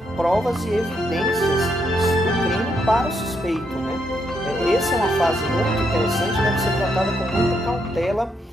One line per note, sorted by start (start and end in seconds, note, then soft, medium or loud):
0.02 0.44 F1 medium
0.02 0.43 F2 medium
0.02 0.68 C4 medium
0.02 0.69 C5 medium
0.02 0.68 C6 loud
0.48 0.89 F1 medium
0.48 0.89 F2 medium
0.71 0.79 G4 medium
0.71 0.95 G5 medium
0.71 0.94 G6 loud
0.93 1.34 F1 loud
0.93 1.34 F2 loud
0.93 1.03 F4 loud
0.93 1.17 F5 loud
0.93 1.16 F6 loud
1.16 1.38 A4 loud
1.16 1.41 A5 loud
1.16 1.38 A6 loud
1.38 1.78 F1 loud
1.38 1.79 F2 loud
1.38 1.61 G4 loud
1.38 1.48 G5 loud
1.38 1.61 G6 loud
1.61 1.84 F4 loud
1.61 1.84 F5 loud
1.61 1.84 F6 loud
1.83 2.25 F1 loud
1.83 2.26 F2 loud
1.83 2.28 A4 loud
1.83 2.28 A5 loud
1.83 2.28 A6 loud
2.27 2.74 A#1 loud
2.27 2.75 A#2 loud
2.27 2.51 G4 loud
2.27 2.51 G5 loud
2.27 2.52 G6 loud
2.51 2.74 F4 medium
2.51 2.75 F5 loud
2.51 2.59 F6 loud
2.74 3.46 C2 medium
2.74 3.46 C3 medium
2.74 3.42 E4 medium
2.74 3.43 E5 medium
2.74 3.42 E6 loud
3.66 5.43 F1 loud
3.66 5.43 F2 medium
3.66 4.30 C4 loud
3.66 4.31 C5 loud
3.66 4.31 C6 loud
4.34 4.42 G4 loud
4.34 4.58 G5 loud
4.34 4.57 G6 loud
4.57 4.80 F4 loud
4.57 4.80 F5 loud
4.57 4.79 F6 loud
4.80 5.02 A4 loud
4.80 5.03 A5 loud
4.80 5.02 A6 loud
5.02 5.24 G4 loud
5.02 5.25 G5 loud
5.02 5.25 G6 loud
5.24 5.32 F4 loud
5.24 5.48 F5 loud
5.24 5.47 F6 loud
5.47 5.90 A1 loud
5.47 5.91 A2 loud
5.47 5.69 C4 loud
5.47 5.69 C5 loud
5.47 5.69 C6 loud
5.68 5.91 E4 loud
5.68 5.92 E5 loud
5.68 5.91 E6 loud
5.91 6.36 G1 loud
5.91 6.36 G2 loud
5.91 6.13 F4 loud
5.91 6.13 F5 loud
5.91 6.14 F6 loud
6.13 6.21 G4 loud
6.13 6.36 G5 loud
6.13 6.36 G6 loud
6.35 7.09 C2 loud
6.35 7.10 C3 loud
6.35 6.45 A4 loud
6.35 6.43 A5 loud
6.35 6.60 A6 loud
6.60 6.68 F4 loud
6.60 6.83 F5 loud
6.60 6.84 F6 loud
6.83 7.31 E4 medium
6.83 7.31 E5 loud
6.83 7.32 E6 loud
7.32 7.58 F1 loud
7.32 7.59 F2 loud
7.32 7.58 F4 loud
7.32 7.59 F5 loud
7.32 7.59 F6 loud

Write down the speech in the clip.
provas e evidências do crime para o suspeito, né? É, essa é uma fase muito interessante, deve ser tratada com muita cautela,